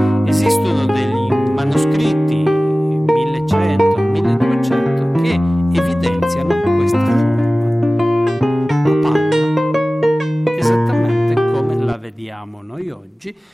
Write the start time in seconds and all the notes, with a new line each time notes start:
Already playing: G#2 C4 D#4 F#4
0.28 C4 D#4
0.46 A#4
0.71 C4
0.89 G#4
1.14 A#4
1.30 C3 G#4
1.59 C#3
1.75 D#3 C#4 G4
2.05 C#4 G4
2.47 G4
3.09 A#4
3.51 G2 A4
3.79 A#4
3.96 G#2 G4
4.24 A#2
4.40 C3 A#3 C#4 G4
4.71 A#3 C#4 G4
4.86 C#3
5.15 E3
5.30 F2
5.78 C#5
6.06 B4
6.22 C5
6.50 G#4
6.63 G2 F4
6.93 G#2 C4
7.08 A#2 D4
7.38 D4 F4
7.83 D4
7.99 F4
8.27 G4
8.41 C3 G#4
8.69 D3 A4
8.85 D#3 G4
9.15 G#4
9.32 A#4
9.57 C5
9.74 C#5
10.03 A#4
10.20 C5
10.47 B4
10.61 A#2 A#4
10.93 D4
11.09 F4
11.37 G4